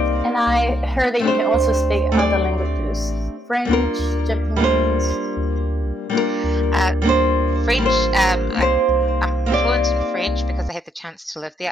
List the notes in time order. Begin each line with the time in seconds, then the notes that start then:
Already playing: C2 A#3 C4 D#4 G4 D5
0.47 C2
0.92 A#1
1.20 A3 C4 D4
1.25 G4 C5
1.53 D2
2.12 A3 C4 D4
2.17 G4 D5
2.76 A1
3.65 D2 G3 A#3 D4
3.71 F4 A#4
3.99 D2
4.56 G3 A#3 D4
4.62 F4 C5
5.37 D2
5.82 C2
6.10 G3 A#3 D4
6.15 F4 A#4
6.44 D2
7.02 G3 A#3 D4
7.07 F4 C5
7.66 A1
7.78 G3 A#3
7.82 D4 F4 C5
8.55 C2 A#3 C4
8.59 D#4 G4 C5
8.88 C2
9.46 A#3 C4 D#4
9.52 G4 D5
10.27 C2